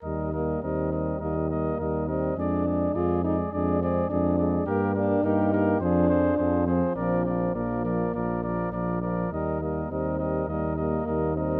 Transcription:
X:1
M:4/4
L:1/8
Q:1/4=103
K:Eb
V:1 name="Cornet"
e e e e e e e e | d d d d d d d d | B B B B c c c c | d d d d d d d d |
e e e e e e e e |]
V:2 name="Trumpet"
B B B B B B B B | A A A A A A A A | G G G G A A A A | B B B B B B B B |
B B B B B B B B |]
V:3 name="French horn"
z B, C2 B, B,2 C | D2 F E D C D2 | z D E2 D3 C | C2 B,4- B, z |
z B, C2 B, B,2 C |]
V:4 name="Euphonium" clef=bass
G, G, G, G, G, G, G, G, | A, A, A, A, A, A, A, A, | B, B, B, B, F, F, F, F, | F, F, F, F, F, F, F, F, |
G, G, G, G, G, G, G, G, |]
V:5 name="Bass trombone" clef=bass
E,,2 E,,2 E,,2 E,,2 | F,,2 F,,2 F,,2 F,,2 | G,,2 G,,2 F,,2 F,,2 | B,,,2 B,,,2 B,,,2 B,,,2 |
E,,2 E,,2 E,,2 E,,2 |]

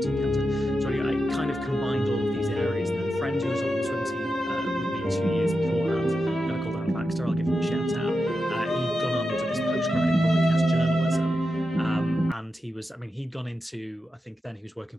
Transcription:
X:1
M:6/8
L:1/16
Q:3/8=49
K:Cphr
V:1 name="Viola"
A4 G2 F2 A4 | B4 d2 c6 | B4 G2 =E2 z4 | A3 B c2 e3 d e2 |
=e6 C6 |]
V:2 name="Grand piano" clef=bass
D,, A,, A, D F D A, D A, A,, A, A,, | G,, F, G, D F G F G D G, F, G, | G,, =E, G, C =E C G, C G, E, G, E, | F,, C, A, C F A F A C A, C, A, |
=E,, =E, G, C G C G C G, E, G, E, |]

